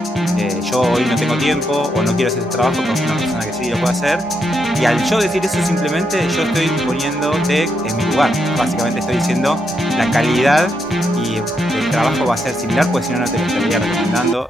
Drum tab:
SH |xxxxxxxxxxxxxxxx|xxxxxxxxxxxxxxxx|xxxxxxxxxxxxxxxx|xxxxxxxxxxxxxxxx|

SH |xxxxxxxxxxxxxxxx|xxxxxxxxxxxxxxxx|xxxxxxxxxxxxxxxx|xxxxxxxxxxxxxxxx|